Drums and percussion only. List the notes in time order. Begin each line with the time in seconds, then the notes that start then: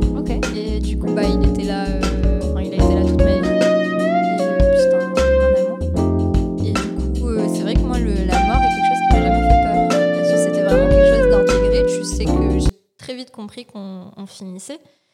0.01 kick, closed hi-hat
0.26 closed hi-hat
0.42 cross-stick, closed hi-hat
0.66 closed hi-hat
0.83 closed hi-hat
1.07 closed hi-hat
1.23 closed hi-hat
1.44 kick, closed hi-hat
1.63 closed hi-hat
1.85 closed hi-hat
2.01 cross-stick, closed hi-hat
2.23 kick, closed hi-hat
2.41 closed hi-hat
2.64 closed hi-hat
2.79 kick, closed hi-hat
3.03 cross-stick, closed hi-hat
3.19 kick, closed hi-hat
3.43 cross-stick, closed hi-hat
3.61 cross-stick, closed hi-hat
3.84 closed hi-hat
3.99 closed hi-hat
4.23 closed hi-hat
4.38 closed hi-hat
4.60 kick, closed hi-hat
4.78 closed hi-hat
5.00 closed hi-hat
5.15 cross-stick, closed hi-hat
5.40 closed hi-hat
5.56 closed hi-hat
5.81 closed hi-hat
5.96 closed hi-hat
6.19 closed hi-hat
6.34 kick, closed hi-hat
6.58 closed hi-hat
6.75 cross-stick, closed hi-hat
6.99 closed hi-hat
7.15 closed hi-hat
7.38 closed hi-hat
7.54 closed hi-hat
7.75 kick, closed hi-hat
7.93 closed hi-hat
8.16 closed hi-hat
8.30 cross-stick, closed hi-hat
8.54 kick, closed hi-hat
8.70 closed hi-hat
8.94 closed hi-hat
9.11 kick, closed hi-hat
9.34 closed hi-hat
9.49 kick, closed hi-hat
9.74 closed hi-hat
9.90 cross-stick, closed hi-hat
10.13 closed hi-hat
10.29 closed hi-hat
10.53 closed hi-hat
10.68 closed hi-hat
10.91 kick, closed hi-hat
11.09 closed hi-hat
11.32 closed hi-hat
11.47 cross-stick, closed hi-hat
11.71 closed hi-hat
11.87 closed hi-hat
12.11 closed hi-hat
12.26 closed hi-hat
12.50 closed hi-hat
12.64 kick, closed hi-hat